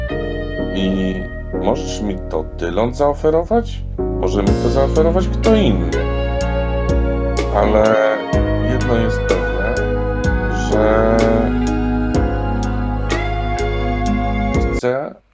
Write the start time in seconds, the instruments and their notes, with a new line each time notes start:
0.09 sub bass F1, grand piano D3 G#3 F4 A#4, lead electric guitar D#5
0.58 sub bass D#1, grand piano A#2 F#3 C#4 D#4 A#4
1.30 sub bass D#1
1.53 grand piano F#3 C#4 D#4 A#4
2.51 sub bass D#1
3.50 sub bass F#1
3.98 sub bass G#1, grand piano F#3 C#4 D#4 F#4
4.47 sub bass A#1, grand piano A#2 F3 G#3 C#4 F4 A#4, steel-string acoustic guitar A#2, ambient pad A#4 F5 G#5 C#6, kick, closed hi-hat, crash
4.95 steel-string acoustic guitar G#3, closed hi-hat
5.43 steel-string acoustic guitar C#4, lead electric guitar C#5, snare, closed hi-hat
5.92 sub bass A#1, steel-string acoustic guitar G#4, lead electric guitar C#5, closed hi-hat
6.40 sub bass A#1, steel-string acoustic guitar F3, ambient pad A#5, closed hi-hat
6.88 grand piano G#3 C#4 F4 A#4, steel-string acoustic guitar C#4, kick, closed hi-hat
7.37 steel-string acoustic guitar G#4, snare, closed hi-hat
7.85 steel-string acoustic guitar C#4, lead electric guitar D#5, closed hi-hat
8.32 sub bass G#1, grand piano G#2 D#3 G#3 D#4 F#4 B4, steel-string acoustic guitar G#2, ambient pad B3 F#5 G#5 D#6, kick, closed hi-hat
8.81 steel-string acoustic guitar B3, lead electric guitar B4, closed hi-hat
9.29 steel-string acoustic guitar D#4, snare, closed hi-hat
9.76 sub bass G#1, steel-string acoustic guitar G#4, closed hi-hat
10.24 sub bass G#1, steel-string acoustic guitar F#3, ambient pad F6, kick, closed hi-hat
10.71 grand piano G#3 D#4 F#4 B4, steel-string acoustic guitar D#4, closed hi-hat
11.19 steel-string acoustic guitar G#4, snare, closed hi-hat
11.67 steel-string acoustic guitar D#4, closed hi-hat
12.14 sub bass G#1, grand piano G#2 G#3 C#4 F4 B4, steel-string acoustic guitar G#2, ambient pad C#5 C#6, kick, closed hi-hat
12.63 steel-string acoustic guitar B3, closed hi-hat
13.10 steel-string acoustic guitar F4, lead electric guitar F5, snare, closed hi-hat
13.58 sub bass G#1, steel-string acoustic guitar G#4, lead electric guitar F5, closed hi-hat
14.06 steel-string acoustic guitar G#3, closed hi-hat
14.54 sub bass G#1, grand piano F3 G#3 C#4 A#4, steel-string acoustic guitar F4, kick, closed hi-hat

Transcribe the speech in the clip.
I możesz mi to ty, ląd, zaoferować? Może mi to zaoferować kto inny. Ale jedno jest pewne, że chcę